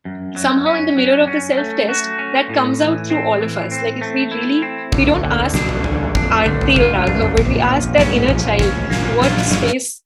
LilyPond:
<<
  \new Staff \with { instrumentName = "Clean electric guitar" } { \time 4/4 \key a \major \tempo 4 = 98 fis,8 fis8 cis'8 fis8 cis'8 a8 fis'8 cis'8 | a,8 e8 c'8 e8 c'8 a8 e'8 c'8 | d8 d8 d'8 d8 d'8 a8 f'8 d'8 | ais,8 eis8 cis'8 eis8 cis'8 ais8 eis'8 cis'8 | }
  \new Staff \with { instrumentName = "Picked electric bass" } { \clef bass \time 4/4 \key a \major r1 | r1 | d,8 d,8 b,8 d,8 f,8 d8 d,8 fis,8 | ais,,8 ais,,8 gis,8 ais,,8 cis,8 ais,8 ais,,8 g,,8 | }
  \new DrumStaff \with { instrumentName = "Drums" } \drummode { \time 4/4 r4 r4 r4 r4 | r4 r4 r4 r4 | <bd tomfh>4 <sn tomfh>16 tomfh16 tomfh8 <bd tomfh>8 tomfh16 tomfh16 bd8 tomfh16 toml16 | <bd tomfh>4 <sn tomfh>8 <tomfh toml>8 <bd sn>8 sn8 sn16 sn16 sn16 sn16 | }
>>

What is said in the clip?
somehow in the mirror of the self test that comes out through all of us. Like if we really we don't ask Aarti or Raghav, but we ask that inner child what space